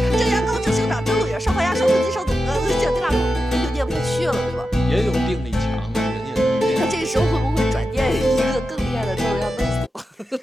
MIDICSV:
0, 0, Header, 1, 4, 480
1, 0, Start_track
1, 0, Key_signature, 1, "minor"
1, 0, Tempo, 405954
1, 796, Time_signature, 4, 2, 24, 8
1, 11669, End_track
2, 0, Start_track
2, 0, Title_t, "Steel-string acoustic guitar"
2, 0, Program_c, 0, 25
2, 0, Note_on_c, 0, 71, 87
2, 146, Note_off_c, 0, 71, 0
2, 157, Note_on_c, 0, 69, 85
2, 620, Note_off_c, 0, 69, 0
2, 625, Note_on_c, 0, 67, 76
2, 802, Note_off_c, 0, 67, 0
2, 806, Note_on_c, 0, 69, 84
2, 1713, Note_off_c, 0, 69, 0
2, 2071, Note_on_c, 0, 72, 102
2, 2679, Note_off_c, 0, 72, 0
2, 2734, Note_on_c, 0, 67, 86
2, 3011, Note_on_c, 0, 69, 89
2, 3028, Note_off_c, 0, 67, 0
2, 3187, Note_off_c, 0, 69, 0
2, 3192, Note_on_c, 0, 71, 86
2, 3494, Note_on_c, 0, 67, 80
2, 3497, Note_off_c, 0, 71, 0
2, 3682, Note_off_c, 0, 67, 0
2, 3695, Note_on_c, 0, 69, 87
2, 4669, Note_off_c, 0, 69, 0
2, 4674, Note_on_c, 0, 71, 78
2, 6341, Note_off_c, 0, 71, 0
2, 7032, Note_on_c, 0, 69, 63
2, 7479, Note_off_c, 0, 69, 0
2, 7516, Note_on_c, 0, 72, 71
2, 7816, Note_off_c, 0, 72, 0
2, 7820, Note_on_c, 0, 69, 81
2, 8261, Note_off_c, 0, 69, 0
2, 8287, Note_on_c, 0, 67, 71
2, 8459, Note_off_c, 0, 67, 0
2, 8466, Note_on_c, 0, 69, 80
2, 9382, Note_off_c, 0, 69, 0
2, 9703, Note_on_c, 0, 72, 88
2, 10333, Note_off_c, 0, 72, 0
2, 10379, Note_on_c, 0, 67, 80
2, 10674, Note_on_c, 0, 69, 81
2, 10690, Note_off_c, 0, 67, 0
2, 10838, Note_off_c, 0, 69, 0
2, 10842, Note_on_c, 0, 71, 77
2, 11128, Note_off_c, 0, 71, 0
2, 11133, Note_on_c, 0, 74, 84
2, 11321, Note_off_c, 0, 74, 0
2, 11335, Note_on_c, 0, 76, 90
2, 11669, Note_off_c, 0, 76, 0
2, 11669, End_track
3, 0, Start_track
3, 0, Title_t, "Steel-string acoustic guitar"
3, 0, Program_c, 1, 25
3, 121, Note_on_c, 1, 67, 57
3, 136, Note_on_c, 1, 64, 50
3, 143, Note_on_c, 1, 59, 45
3, 291, Note_off_c, 1, 59, 0
3, 291, Note_off_c, 1, 64, 0
3, 298, Note_on_c, 1, 52, 72
3, 303, Note_off_c, 1, 67, 0
3, 305, Note_on_c, 1, 64, 85
3, 306, Note_on_c, 1, 59, 74
3, 317, Note_on_c, 1, 67, 88
3, 438, Note_off_c, 1, 52, 0
3, 441, Note_off_c, 1, 64, 0
3, 442, Note_off_c, 1, 59, 0
3, 448, Note_off_c, 1, 67, 0
3, 785, Note_on_c, 1, 52, 64
3, 787, Note_on_c, 1, 57, 63
3, 788, Note_on_c, 1, 60, 66
3, 793, Note_on_c, 1, 64, 62
3, 798, Note_on_c, 1, 69, 70
3, 1038, Note_off_c, 1, 52, 0
3, 1039, Note_off_c, 1, 57, 0
3, 1040, Note_off_c, 1, 60, 0
3, 1042, Note_off_c, 1, 64, 0
3, 1045, Note_off_c, 1, 69, 0
3, 1254, Note_on_c, 1, 57, 79
3, 1257, Note_on_c, 1, 60, 77
3, 1258, Note_on_c, 1, 52, 77
3, 1261, Note_on_c, 1, 64, 88
3, 1268, Note_on_c, 1, 69, 93
3, 1396, Note_off_c, 1, 57, 0
3, 1398, Note_off_c, 1, 52, 0
3, 1398, Note_off_c, 1, 60, 0
3, 1399, Note_off_c, 1, 64, 0
3, 1403, Note_off_c, 1, 69, 0
3, 1741, Note_on_c, 1, 52, 58
3, 1746, Note_on_c, 1, 57, 60
3, 1748, Note_on_c, 1, 69, 60
3, 1750, Note_on_c, 1, 60, 63
3, 1752, Note_on_c, 1, 64, 61
3, 1996, Note_off_c, 1, 52, 0
3, 1998, Note_off_c, 1, 57, 0
3, 1999, Note_off_c, 1, 69, 0
3, 2000, Note_off_c, 1, 60, 0
3, 2001, Note_off_c, 1, 64, 0
3, 2029, Note_on_c, 1, 69, 60
3, 2040, Note_on_c, 1, 64, 54
3, 2053, Note_on_c, 1, 60, 46
3, 2209, Note_off_c, 1, 60, 0
3, 2213, Note_off_c, 1, 64, 0
3, 2217, Note_off_c, 1, 69, 0
3, 2218, Note_on_c, 1, 52, 83
3, 2221, Note_on_c, 1, 57, 73
3, 2224, Note_on_c, 1, 60, 84
3, 2227, Note_on_c, 1, 64, 90
3, 2234, Note_on_c, 1, 69, 87
3, 2357, Note_off_c, 1, 52, 0
3, 2359, Note_off_c, 1, 57, 0
3, 2360, Note_off_c, 1, 60, 0
3, 2362, Note_off_c, 1, 64, 0
3, 2366, Note_off_c, 1, 69, 0
3, 2688, Note_on_c, 1, 52, 59
3, 2695, Note_on_c, 1, 59, 63
3, 2698, Note_on_c, 1, 64, 67
3, 2702, Note_on_c, 1, 67, 63
3, 2949, Note_off_c, 1, 52, 0
3, 2952, Note_off_c, 1, 59, 0
3, 2954, Note_off_c, 1, 64, 0
3, 2956, Note_off_c, 1, 67, 0
3, 3168, Note_on_c, 1, 52, 74
3, 3176, Note_on_c, 1, 59, 81
3, 3179, Note_on_c, 1, 67, 82
3, 3183, Note_on_c, 1, 64, 79
3, 3313, Note_off_c, 1, 52, 0
3, 3316, Note_off_c, 1, 59, 0
3, 3318, Note_off_c, 1, 67, 0
3, 3320, Note_off_c, 1, 64, 0
3, 3664, Note_on_c, 1, 52, 62
3, 3670, Note_on_c, 1, 59, 71
3, 3671, Note_on_c, 1, 64, 65
3, 3675, Note_on_c, 1, 67, 64
3, 3917, Note_off_c, 1, 52, 0
3, 3920, Note_off_c, 1, 59, 0
3, 3920, Note_off_c, 1, 64, 0
3, 3922, Note_off_c, 1, 67, 0
3, 3958, Note_on_c, 1, 67, 58
3, 3969, Note_on_c, 1, 64, 51
3, 3982, Note_on_c, 1, 59, 48
3, 4141, Note_off_c, 1, 59, 0
3, 4141, Note_off_c, 1, 67, 0
3, 4146, Note_off_c, 1, 64, 0
3, 4152, Note_on_c, 1, 52, 72
3, 4155, Note_on_c, 1, 59, 85
3, 4159, Note_on_c, 1, 64, 84
3, 4164, Note_on_c, 1, 67, 87
3, 4284, Note_off_c, 1, 52, 0
3, 4285, Note_off_c, 1, 59, 0
3, 4288, Note_off_c, 1, 64, 0
3, 4290, Note_off_c, 1, 67, 0
3, 4616, Note_on_c, 1, 59, 63
3, 4618, Note_on_c, 1, 52, 59
3, 4622, Note_on_c, 1, 64, 64
3, 4630, Note_on_c, 1, 67, 67
3, 4873, Note_off_c, 1, 52, 0
3, 4873, Note_off_c, 1, 59, 0
3, 4876, Note_off_c, 1, 64, 0
3, 4879, Note_off_c, 1, 67, 0
3, 5113, Note_on_c, 1, 59, 76
3, 5114, Note_on_c, 1, 52, 75
3, 5119, Note_on_c, 1, 64, 81
3, 5128, Note_on_c, 1, 67, 83
3, 5244, Note_off_c, 1, 59, 0
3, 5245, Note_off_c, 1, 52, 0
3, 5247, Note_off_c, 1, 64, 0
3, 5252, Note_off_c, 1, 67, 0
3, 5587, Note_on_c, 1, 52, 63
3, 5594, Note_on_c, 1, 59, 60
3, 5595, Note_on_c, 1, 64, 63
3, 5597, Note_on_c, 1, 67, 66
3, 5838, Note_off_c, 1, 52, 0
3, 5841, Note_off_c, 1, 59, 0
3, 5842, Note_off_c, 1, 64, 0
3, 5843, Note_off_c, 1, 67, 0
3, 5883, Note_on_c, 1, 67, 49
3, 5896, Note_on_c, 1, 64, 51
3, 5909, Note_on_c, 1, 59, 48
3, 6062, Note_off_c, 1, 59, 0
3, 6063, Note_off_c, 1, 64, 0
3, 6063, Note_off_c, 1, 67, 0
3, 6071, Note_on_c, 1, 52, 85
3, 6076, Note_on_c, 1, 59, 75
3, 6078, Note_on_c, 1, 64, 75
3, 6090, Note_on_c, 1, 67, 83
3, 6203, Note_off_c, 1, 52, 0
3, 6206, Note_off_c, 1, 59, 0
3, 6207, Note_off_c, 1, 64, 0
3, 6213, Note_off_c, 1, 67, 0
3, 6535, Note_on_c, 1, 52, 58
3, 6539, Note_on_c, 1, 57, 59
3, 6541, Note_on_c, 1, 60, 68
3, 6548, Note_on_c, 1, 64, 65
3, 6550, Note_on_c, 1, 69, 65
3, 6791, Note_off_c, 1, 52, 0
3, 6794, Note_off_c, 1, 57, 0
3, 6795, Note_off_c, 1, 60, 0
3, 6798, Note_off_c, 1, 64, 0
3, 6799, Note_off_c, 1, 69, 0
3, 7034, Note_on_c, 1, 52, 71
3, 7041, Note_on_c, 1, 57, 82
3, 7044, Note_on_c, 1, 60, 75
3, 7047, Note_on_c, 1, 64, 77
3, 7050, Note_on_c, 1, 69, 79
3, 7165, Note_off_c, 1, 52, 0
3, 7168, Note_off_c, 1, 57, 0
3, 7169, Note_off_c, 1, 60, 0
3, 7171, Note_off_c, 1, 64, 0
3, 7173, Note_off_c, 1, 69, 0
3, 7516, Note_on_c, 1, 52, 60
3, 7524, Note_on_c, 1, 60, 68
3, 7525, Note_on_c, 1, 57, 64
3, 7528, Note_on_c, 1, 64, 61
3, 7531, Note_on_c, 1, 69, 70
3, 7762, Note_off_c, 1, 52, 0
3, 7766, Note_off_c, 1, 60, 0
3, 7767, Note_off_c, 1, 57, 0
3, 7768, Note_off_c, 1, 64, 0
3, 7769, Note_off_c, 1, 69, 0
3, 7815, Note_on_c, 1, 69, 60
3, 7828, Note_on_c, 1, 64, 53
3, 7837, Note_on_c, 1, 60, 50
3, 7986, Note_off_c, 1, 60, 0
3, 7988, Note_off_c, 1, 64, 0
3, 7989, Note_off_c, 1, 69, 0
3, 7991, Note_on_c, 1, 52, 80
3, 7996, Note_on_c, 1, 57, 78
3, 8000, Note_on_c, 1, 60, 82
3, 8002, Note_on_c, 1, 64, 82
3, 8012, Note_on_c, 1, 69, 83
3, 8123, Note_off_c, 1, 52, 0
3, 8126, Note_off_c, 1, 57, 0
3, 8128, Note_off_c, 1, 60, 0
3, 8128, Note_off_c, 1, 64, 0
3, 8133, Note_off_c, 1, 69, 0
3, 8476, Note_on_c, 1, 57, 59
3, 8477, Note_on_c, 1, 52, 63
3, 8483, Note_on_c, 1, 64, 66
3, 8483, Note_on_c, 1, 69, 66
3, 8487, Note_on_c, 1, 60, 60
3, 8722, Note_off_c, 1, 52, 0
3, 8722, Note_off_c, 1, 57, 0
3, 8725, Note_off_c, 1, 64, 0
3, 8725, Note_off_c, 1, 69, 0
3, 8728, Note_off_c, 1, 60, 0
3, 8945, Note_on_c, 1, 52, 87
3, 8951, Note_on_c, 1, 57, 76
3, 8952, Note_on_c, 1, 60, 86
3, 8960, Note_on_c, 1, 69, 81
3, 8961, Note_on_c, 1, 64, 87
3, 9080, Note_off_c, 1, 52, 0
3, 9083, Note_off_c, 1, 57, 0
3, 9083, Note_off_c, 1, 60, 0
3, 9088, Note_off_c, 1, 64, 0
3, 9088, Note_off_c, 1, 69, 0
3, 9425, Note_on_c, 1, 57, 60
3, 9427, Note_on_c, 1, 52, 62
3, 9431, Note_on_c, 1, 64, 64
3, 9435, Note_on_c, 1, 60, 66
3, 9439, Note_on_c, 1, 69, 67
3, 9677, Note_off_c, 1, 52, 0
3, 9677, Note_off_c, 1, 57, 0
3, 9680, Note_off_c, 1, 64, 0
3, 9681, Note_off_c, 1, 60, 0
3, 9683, Note_off_c, 1, 69, 0
3, 9732, Note_on_c, 1, 69, 58
3, 9738, Note_on_c, 1, 64, 50
3, 9753, Note_on_c, 1, 60, 43
3, 9893, Note_off_c, 1, 60, 0
3, 9895, Note_off_c, 1, 64, 0
3, 9897, Note_off_c, 1, 69, 0
3, 9900, Note_on_c, 1, 52, 78
3, 9904, Note_on_c, 1, 57, 72
3, 9907, Note_on_c, 1, 60, 89
3, 9909, Note_on_c, 1, 64, 92
3, 9911, Note_on_c, 1, 69, 88
3, 10038, Note_off_c, 1, 52, 0
3, 10039, Note_off_c, 1, 57, 0
3, 10041, Note_off_c, 1, 60, 0
3, 10042, Note_off_c, 1, 64, 0
3, 10043, Note_off_c, 1, 69, 0
3, 10389, Note_on_c, 1, 59, 60
3, 10390, Note_on_c, 1, 52, 67
3, 10395, Note_on_c, 1, 64, 61
3, 10406, Note_on_c, 1, 67, 61
3, 10639, Note_off_c, 1, 52, 0
3, 10639, Note_off_c, 1, 59, 0
3, 10641, Note_off_c, 1, 64, 0
3, 10647, Note_off_c, 1, 67, 0
3, 10856, Note_on_c, 1, 52, 84
3, 10864, Note_on_c, 1, 59, 83
3, 10870, Note_on_c, 1, 64, 86
3, 10875, Note_on_c, 1, 67, 95
3, 10995, Note_off_c, 1, 52, 0
3, 10999, Note_off_c, 1, 59, 0
3, 11003, Note_off_c, 1, 64, 0
3, 11005, Note_off_c, 1, 67, 0
3, 11339, Note_on_c, 1, 52, 58
3, 11348, Note_on_c, 1, 59, 62
3, 11353, Note_on_c, 1, 64, 67
3, 11353, Note_on_c, 1, 67, 63
3, 11593, Note_off_c, 1, 52, 0
3, 11598, Note_off_c, 1, 59, 0
3, 11601, Note_off_c, 1, 64, 0
3, 11601, Note_off_c, 1, 67, 0
3, 11631, Note_on_c, 1, 67, 58
3, 11669, Note_off_c, 1, 67, 0
3, 11669, End_track
4, 0, Start_track
4, 0, Title_t, "Upright bass"
4, 0, Program_c, 2, 32
4, 0, Note_on_c, 2, 35, 73
4, 597, Note_off_c, 2, 35, 0
4, 785, Note_on_c, 2, 33, 77
4, 1557, Note_off_c, 2, 33, 0
4, 1727, Note_on_c, 2, 40, 71
4, 2506, Note_off_c, 2, 40, 0
4, 2685, Note_on_c, 2, 28, 86
4, 3464, Note_off_c, 2, 28, 0
4, 3652, Note_on_c, 2, 35, 70
4, 4429, Note_off_c, 2, 35, 0
4, 4612, Note_on_c, 2, 28, 83
4, 5388, Note_off_c, 2, 28, 0
4, 5584, Note_on_c, 2, 35, 77
4, 6355, Note_off_c, 2, 35, 0
4, 6533, Note_on_c, 2, 33, 80
4, 7309, Note_off_c, 2, 33, 0
4, 7516, Note_on_c, 2, 28, 69
4, 8282, Note_off_c, 2, 28, 0
4, 8459, Note_on_c, 2, 33, 86
4, 9233, Note_off_c, 2, 33, 0
4, 9418, Note_on_c, 2, 28, 71
4, 10192, Note_off_c, 2, 28, 0
4, 10382, Note_on_c, 2, 28, 82
4, 11154, Note_off_c, 2, 28, 0
4, 11351, Note_on_c, 2, 35, 77
4, 11669, Note_off_c, 2, 35, 0
4, 11669, End_track
0, 0, End_of_file